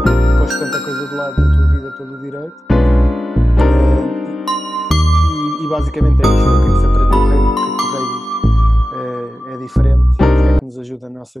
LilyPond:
<<
  \new Staff \with { instrumentName = "Synth bell" } { \time 4/4 \key g \minor \tempo 4 = 68 f'''8 g'''16 f'''2~ f'''8. r8 | r4 c'''8 d'''4 r8 ees'''4 | b''8 c'''16 d'''2~ d'''8. r8 | }
  \new Staff \with { instrumentName = "Grand piano" } { \time 4/4 \key g \minor <g c' d' f' bes'>2. <gis des' d' f' b'>4 | <g c' d' ees' bes'>2. <aes c' ees' ges' bes'>4 | <g b d' f' a'>2.~ <g b d' f' a'>8 <g c' d' ees' bes'>8 | }
  \new Staff \with { instrumentName = "FM bass" } { \clef bass \time 4/4 \key g \minor bes,,8 r4 d,8 r4 b,,8 r16 bes,,16 | c,8 r4 ees,8 r8 c,16 c,16 aes,,16 c,16 f,,8 | g,,8 r4 a,,8 r4 b,,8 c,8 | }
>>